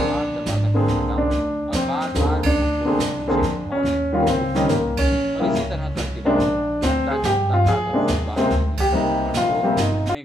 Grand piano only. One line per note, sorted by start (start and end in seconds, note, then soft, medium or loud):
0.00 1.16 D4 medium
0.74 1.28 D3 medium
0.74 1.28 A#3 medium
0.74 1.29 C4 medium
0.74 1.29 G#4 medium
1.18 1.76 D4 medium
1.75 2.13 C4 medium
2.15 2.40 D3 medium
2.15 2.18 A#3 medium
2.15 2.41 C4 medium
2.15 2.41 G#4 medium
2.19 2.46 A#3 medium
2.46 3.75 D4 medium
2.85 2.98 D3 medium
2.85 2.99 A#3 medium
2.85 2.99 C4 medium
2.85 3.00 G#4 medium
3.28 3.41 D3 medium
3.28 3.41 A#3 medium
3.28 3.41 C4 medium
3.28 3.42 G#4 medium
3.72 4.12 C#4 medium
4.13 4.26 D#3 medium
4.13 4.26 G3 medium
4.13 4.26 C#4 medium
4.13 4.27 F4 medium
4.23 4.27 A#3 medium
4.29 4.72 C4 medium
4.55 4.68 D#3 medium
4.55 4.68 G3 medium
4.55 4.68 C#4 medium
4.55 4.69 D#4 medium
4.70 4.96 A#3 medium
4.99 6.29 C#4 medium
5.40 5.53 C#3 medium
5.40 5.53 G3 medium
5.40 5.53 A#3 medium
5.40 5.54 E4 medium
6.25 6.38 C3 medium
6.25 6.38 G#3 medium
6.25 6.38 A#3 medium
6.25 6.84 D4 loud
6.83 7.08 C4 medium
7.11 7.25 G#4 loud
7.25 7.53 G4 loud
7.53 7.67 F4 loud
7.68 8.48 G#4 loud
7.93 8.07 C3 medium
7.93 8.07 G#3 medium
7.93 8.07 A#3 medium
7.93 8.08 D4 medium
8.36 8.49 C3 medium
8.36 8.50 G#3 medium
8.36 8.50 A#3 medium
8.36 8.51 C4 medium
8.80 9.38 G4 medium
8.93 9.58 C3 medium
8.93 9.58 G3 medium
8.93 9.59 A#3 medium
8.93 9.59 D#4 medium
9.37 9.80 F4 medium
9.63 9.76 C3 medium
9.63 9.77 G3 medium
9.63 9.77 A#3 medium
9.63 9.77 C4 medium
9.80 10.05 D#4 medium
10.09 10.15 F4 medium